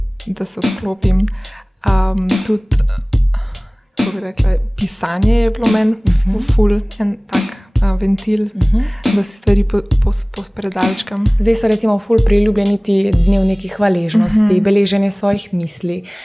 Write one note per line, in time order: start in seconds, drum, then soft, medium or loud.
0.20 closed hi-hat medium
0.62 snare loud
0.62 closed hi-hat medium
1.03 kick medium
1.03 closed hi-hat medium
1.45 closed hi-hat medium
1.87 kick medium
1.87 closed hi-hat medium
2.29 snare loud
2.29 closed hi-hat medium
2.71 kick medium
2.71 closed hi-hat medium
3.13 kick loud
3.13 closed hi-hat loud
3.55 closed hi-hat medium
3.98 snare loud
3.98 closed hi-hat loud
4.39 kick medium
4.39 closed hi-hat medium
4.81 closed hi-hat medium
5.22 kick medium
5.22 closed hi-hat medium
5.64 snare loud
5.64 closed hi-hat medium
6.07 kick medium
6.07 closed hi-hat medium
6.48 kick loud
6.48 closed hi-hat medium
6.91 closed hi-hat medium
7.33 snare loud
7.33 closed hi-hat medium
7.76 kick medium
7.76 closed hi-hat medium
8.18 closed hi-hat medium
8.61 kick medium
8.61 closed hi-hat medium
9.04 snare loud
9.04 closed hi-hat medium
9.47 kick medium
9.47 closed hi-hat medium
9.91 kick loud
9.91 closed hi-hat medium
10.36 closed hi-hat medium
10.81 snare loud
10.81 closed hi-hat medium
11.26 kick medium
11.26 closed hi-hat medium
11.72 closed hi-hat medium
12.18 kick medium
12.18 closed hi-hat medium
12.66 closed hi-hat medium
13.13 kick loud
13.13 crash medium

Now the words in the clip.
da se odklopim. Um, tudi kako bi rekla, pisanje je bilo meni uh mhm. -huh. ful en tak uh, ventil, uh mhm. -huh. da si stvari pospredalčkam. Po, po Zdaj so recimo ful priljubljeni ti dnevniki hvaležnosti, uh mhm. -huh. beleženje svojih misli.